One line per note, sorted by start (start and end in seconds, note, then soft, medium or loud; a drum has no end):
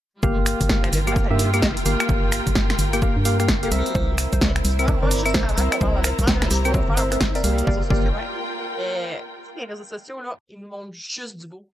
0.23 0.55 G1 loud
0.23 0.93 A#3 loud
0.23 3.72 F4 medium
0.23 0.93 G4 loud
0.23 0.93 F5 loud
0.23 kick loud
0.23 shaker soft
0.46 4.52 G5 medium
0.46 finger snap medium
0.46 open hi-hat loud
0.46 shaker medium
0.61 0.89 G1 loud
0.61 kick medium
0.61 closed hi-hat medium
0.61 shaker soft
0.68 5.09 A#4 medium
0.68 kick loud
0.68 snare loud
0.68 shaker soft
0.84 finger snap medium
0.84 closed hi-hat soft
0.93 1.25 G1 medium
0.93 open hi-hat loud
0.93 shaker medium
1.07 1.27 A#3 medium
1.07 1.27 G4 medium
1.07 1.27 F5 loud
1.07 closed hi-hat medium
1.07 claves medium
1.07 shaker soft
1.16 kick loud
1.16 shaker soft
1.30 1.64 G2 medium
1.30 1.50 A#3 loud
1.30 1.50 G4 medium
1.30 1.50 E5 loud
1.39 open hi-hat loud
1.39 shaker medium
1.54 1.71 A#3 medium
1.54 1.71 G4 medium
1.54 1.71 F5 loud
1.54 closed hi-hat medium
1.54 claves medium
1.54 shaker soft
1.62 1.82 F1 loud
1.62 kick loud
1.62 snare loud
1.62 closed hi-hat soft
1.62 shaker soft
1.77 closed hi-hat medium
1.86 1.97 G1 loud
1.86 2.90 A#3 loud
1.86 2.90 G4 medium
1.86 2.90 F5 loud
1.86 open hi-hat loud
1.86 shaker medium
2.00 finger snap medium
2.00 closed hi-hat medium
2.00 claves medium
2.00 shaker soft
2.09 2.41 G1 loud
2.09 kick loud
2.09 shaker soft
2.32 finger snap medium
2.32 open hi-hat loud
2.32 shaker medium
2.47 2.75 G1 loud
2.47 kick medium
2.47 closed hi-hat medium
2.47 shaker soft
2.55 kick loud
2.55 snare loud
2.55 shaker soft
2.70 finger snap medium
2.70 snare medium
2.70 closed hi-hat soft
2.79 3.11 G1 medium
2.79 open hi-hat loud
2.79 shaker medium
2.93 3.01 A#3 loud
2.93 3.01 G4 medium
2.93 3.01 G5 loud
2.93 closed hi-hat medium
2.93 claves medium
2.93 shaker soft
3.02 3.17 A#3 medium
3.02 3.17 G4 medium
3.02 3.17 F5 medium
3.02 kick loud
3.02 shaker soft
3.16 3.50 G2 medium
3.25 3.38 A#3 medium
3.25 3.38 G4 medium
3.25 3.38 F5 loud
3.25 open hi-hat loud
3.25 shaker medium
3.40 3.49 A#3 medium
3.40 3.49 G4 medium
3.40 3.49 F5 loud
3.40 finger snap soft
3.40 closed hi-hat medium
3.40 shaker soft
3.48 3.68 F1 loud
3.48 kick loud
3.48 snare loud
3.48 closed hi-hat soft
3.48 shaker soft
3.63 3.70 A#3 medium
3.63 3.70 G4 medium
3.63 3.70 F5 loud
3.63 closed hi-hat medium
3.72 3.83 C2 loud
3.72 4.76 C4 loud
3.72 7.67 E4 medium
3.72 4.76 A#4 medium
3.72 4.76 E5 loud
3.72 open hi-hat loud
3.72 shaker medium
3.86 7.67 C5 medium
3.86 closed hi-hat medium
3.86 shaker soft
3.95 4.27 C2 loud
3.95 4.12 C5 loud
3.95 kick loud
3.95 shaker soft
4.18 finger snap medium
4.18 open hi-hat loud
4.18 shaker medium
4.33 4.61 C2 loud
4.33 4.46 C5 loud
4.33 kick medium
4.33 closed hi-hat medium
4.33 shaker soft
4.41 kick loud
4.41 snare loud
4.41 shaker soft
4.56 finger snap medium
4.56 closed hi-hat soft
4.65 4.97 C2 loud
4.65 open hi-hat loud
4.65 shaker medium
4.69 7.67 A#5 medium
4.79 4.99 C4 medium
4.79 4.99 A#4 medium
4.79 4.99 E5 loud
4.79 closed hi-hat medium
4.79 claves medium
4.79 shaker soft
4.88 kick loud
4.88 shaker soft
5.02 5.36 G1 medium
5.02 5.22 C4 loud
5.02 5.22 A#4 medium
5.02 5.22 D5 loud
5.11 open hi-hat loud
5.11 shaker medium
5.26 5.43 C4 medium
5.26 5.43 A#4 medium
5.26 5.43 E5 loud
5.26 closed hi-hat medium
5.26 claves medium
5.26 shaker soft
5.34 5.54 A#1 loud
5.34 5.47 C5 medium
5.34 kick loud
5.34 snare loud
5.34 closed hi-hat soft
5.34 shaker soft
5.49 closed hi-hat medium
5.58 5.69 C2 loud
5.58 6.62 C4 medium
5.58 6.62 A#4 medium
5.58 6.62 E5 loud
5.58 open hi-hat loud
5.58 shaker medium
5.72 finger snap medium
5.72 closed hi-hat medium
5.72 claves medium
5.72 shaker soft
5.81 6.13 C2 loud
5.81 5.94 C5 medium
5.81 kick loud
5.81 shaker soft
6.04 6.26 A#4 loud
6.04 finger snap medium
6.04 open hi-hat loud
6.04 shaker medium
6.19 6.47 C2 loud
6.19 kick medium
6.19 closed hi-hat medium
6.19 shaker soft
6.27 kick loud
6.27 snare loud
6.27 shaker soft
6.42 finger snap medium
6.42 snare medium
6.42 closed hi-hat soft
6.51 6.83 C2 medium
6.51 6.64 G4 medium
6.51 open hi-hat loud
6.51 shaker medium
6.65 6.73 C4 loud
6.65 6.73 A#4 medium
6.65 6.73 G5 loud
6.65 closed hi-hat medium
6.65 claves medium
6.65 shaker soft
6.74 6.89 C4 medium
6.74 6.89 E5 medium
6.74 kick loud
6.74 shaker soft
6.89 7.17 G1 medium
6.97 7.10 C4 medium
6.97 7.10 A#4 medium
6.97 7.15 C5 loud
6.97 7.10 E5 loud
6.97 open hi-hat loud
6.97 shaker medium
7.12 7.21 C4 medium
7.12 7.21 A#4 medium
7.12 7.21 E5 loud
7.12 finger snap soft
7.12 closed hi-hat medium
7.12 shaker soft
7.21 7.32 G1 loud
7.21 kick loud
7.21 snare loud
7.21 closed hi-hat soft
7.21 shaker soft
7.35 7.43 C4 medium
7.35 7.43 A#4 medium
7.35 7.49 D5 medium
7.35 7.43 E5 loud
7.35 closed hi-hat medium
7.44 7.63 C2 loud
7.44 7.66 A#3 medium
7.44 7.66 G4 medium
7.44 7.66 F5 loud
7.44 open hi-hat loud
7.44 shaker medium
7.58 closed hi-hat medium
7.58 shaker soft
7.67 7.82 G1 loud
7.67 7.82 A#3 medium
7.67 9.49 F4 medium
7.67 7.82 G4 medium
7.67 7.82 D5 medium
7.67 7.82 F5 loud
7.67 kick loud
7.76 9.49 A#4 medium
7.84 9.49 G5 medium
7.90 8.12 G1 loud
7.90 8.09 A#3 medium
7.90 8.09 G4 medium
7.90 8.09 D5 medium
7.90 8.09 F5 loud
7.90 kick loud